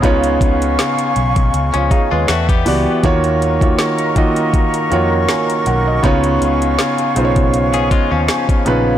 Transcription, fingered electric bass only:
X:1
M:4/4
L:1/16
Q:"Swing 16ths" 1/4=80
K:Dbmix
V:1 name="Fingered electric bass" clef=bass
D,,2 D,,2 z2 C,,2 D,, D,, z E,, =E,,2 D,, z | E,,4 z6 F,,2 z2 C,,2 | D,,2 D,,2 z2 C,,4 z E,, z2 B,,,2 |]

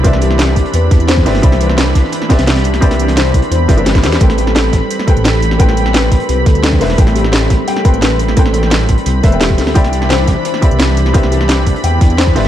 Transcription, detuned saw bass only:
X:1
M:4/4
L:1/16
Q:1/4=173
K:C
V:1 name="Detuned saw bass" clef=bass
C,,6 C,, z E,,2 E,,4 G,,,2 | C,,6 C,, z4 C,,4- C,, | C,,6 C,, z E,,2 G,,,2 G,,,2 E,,2 | A,,,6 A,,, z4 A,,,4- A,,, |
A,,,6 A,,, z C,,2 D,,4 E,,,2 | A,,,6 A,,, z4 A,,,4- A,,, | A,,,6 A,,, z C,,2 E,,,2 E,,,2 D,,2 | C,,6 C,, z4 C,,4- C,, |
C,,6 C,, z E,,2 E,,4 G,,,2 |]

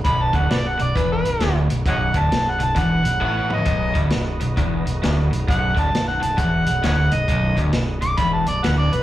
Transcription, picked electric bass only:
X:1
M:4/4
L:1/8
Q:"Swing" 1/4=133
K:Bmix
V:1 name="Picked electric bass" clef=bass
B,,,, =D,,, B,,,, B,,,, E,,, B,,,, D,,, B,,,, | B,,,, =D,,, B,,,, B,,,, E,,, B,,,, A,,,2 | B,,,, =D,,, B,,,, B,,,, E,,, B,,,, D,,, B,,,, | B,,,, =D,,, B,,,, B,,,, E,,, B,,,, D,,, B,,,, |
B,,,, =D,,, B,,,, B,,,, E,,, B,,,, D,,, B,,,, |]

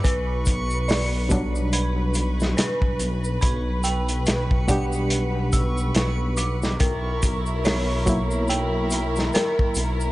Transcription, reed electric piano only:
X:1
M:4/4
L:1/8
Q:"Swing 16ths" 1/4=71
K:Glyd
V:1 name="Reed electric piano" clef=bass
z3 [B,,F,G,D]4- [B,,F,G,D]- | [B,,F,G,D]3 [B,,G,DG]4- [B,,G,DG] | z3 [F,^A,E]4- [F,A,E] |]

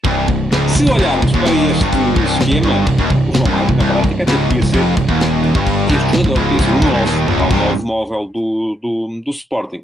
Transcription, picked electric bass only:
X:1
M:4/4
L:1/16
Q:1/4=129
K:Cphr
V:1 name="Picked electric bass" clef=bass
C,,,2 C,,,2 D,,,2 C,,, C,,, F,,,2 C,,, E,,,4 G,,,- | G,,,2 C,,,2 C,,, C,,, G,,,2 C,,, E,,, C,,,2 C,,, C,,,2 C,,, | C,,,2 C,,,2 D,,,2 C,,, C,,, F,,,2 C,,, E,,,4 G,,,- | G,,,2 C,,,2 C,,, C,,, D,,,2 C,,,2 E,,, C,,, E,,,2 D,,,2 |
C,,,2 z12 z2 |]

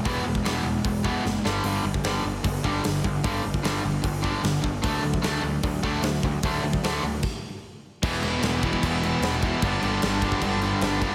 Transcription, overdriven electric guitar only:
X:1
M:4/4
L:1/8
Q:1/4=151
K:Glyd
V:1 name="Overdriven electric guitar" clef=bass
[E,,B,,E,] [E,,B,,] [E,,B,,E,] [E,,B,,] [E,,B,,] [E,,B,,E,] [E,,B,,] [G,,D,G,] | [G,,D,G,] [G,,D,] [G,,D,G,] [G,,D,] [G,,D,] [G,,D,G,] [G,,D,] [G,,D,] | [G,,D,G,] [G,,D,] [G,,D,G,] [G,,D,] [G,,D,] [G,,D,G,] [G,,D,] [G,,D,] | [D,A,D] [D,A,] [D,A,D] [D,A,] [D,A,] [D,A,D] [D,A,] [D,A,] |
[D,A,D] [D,A,] [D,A,D] [D,A,] z4 | [E,,B,,E,] [E,,B,,E,] [E,,B,,E,] [E,,B,,E,] [E,,B,,E,] [E,,B,,E,] [E,,B,,E,] [E,,B,,E,] | [G,,D,G,] [G,,D,G,] [G,,D,G,] [G,,D,G,] [G,,D,G,] [G,,D,G,] [G,,D,G,] [G,,D,G,] |]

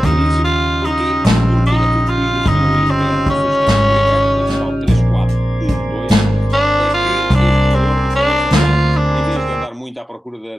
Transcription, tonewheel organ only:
X:1
M:12/8
L:1/8
Q:3/8=50
K:Bbmix
V:1 name="Tonewheel organ"
[_D,G,EF]12 | [B,CDA]12 |]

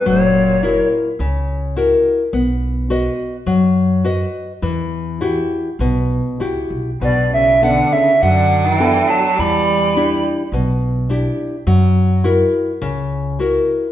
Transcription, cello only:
X:1
M:4/4
L:1/16
Q:1/4=104
K:Bm
V:1 name="Cello" clef=bass
^A,,6 z8 z2 | z16 | z16 | B,,2 C,2 D,2 C,2 D,3 E,3 F,2 |
G,6 z8 z2 | z16 |]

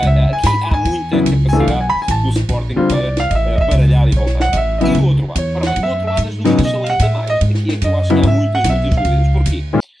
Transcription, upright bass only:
X:1
M:4/4
L:1/8
Q:"Swing" 1/4=146
K:C#phr
V:1 name="Upright bass" clef=bass
C,, z G,,2 E,,2 C,,2 | B,,, z A,,,2 ^A,,, z ^B,,,2 | A,,,2 C,,2 B,,,2 A,,,2 | C,, z E,,2 F,,2 G,,2 |
B,,2 A,,2 G,,2 F,,2 | G,,2 B,,,2 C,,2 D,,2 |]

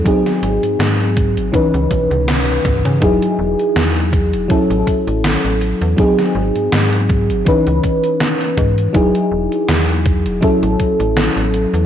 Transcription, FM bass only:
X:1
M:4/4
L:1/16
Q:"Swing 16ths" 1/4=81
K:E
V:1 name="FM bass" clef=bass
z2 G,,, G,, G,,3 G,,, z C,, B,,, C,,3 C,, C, | E,,, z E,,, z E,,3 E,,, z A,,, z A,,,2 A,,,2 E,, | z2 G,,, G,, G,,3 G,,, z C,, z4 G,,2 | E,,, z E,,, z E,,3 E,,, A,,, A,,, z A,,,2 A,,,2 E,, |]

